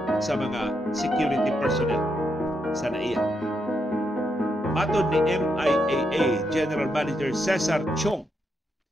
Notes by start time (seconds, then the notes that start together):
Already playing: D#2 F#3 A#3 D#4 A#4 C#5
0.07 G#2 D#5
0.34 G#3 D#4
0.60 B3 D#4
0.86 G#3 D#4
0.98 F5
1.11 B3 D#4 F#5
1.23 F5
1.37 G#3 D#4 D#5
1.51 C#5
1.64 D#2 B4
1.79 A#4
1.90 F#3 D#4 G#4
2.16 A#3 D#4
2.40 F#3 D#4
2.64 A#3 D#4 A#4
2.91 F#3 D#4
3.15 G#2 D#5
3.42 G#3 D#4
3.67 B3 D#4
3.92 G#3 D#4
4.16 B3 D#4
4.39 G#3 D#4
4.64 D#2
4.88 F#3 D#4 G#4
5.12 A#3 D#4 A#4
5.40 F#3 D#4
5.66 A#3 D#4 C#5
5.93 F#3 D#4
6.19 G#2 B4
6.49 D#3 D#4
6.75 G#3 D#4
7.03 D#3 D#4
7.32 G#3 D#4
7.60 D#3 D#4
7.87 D#2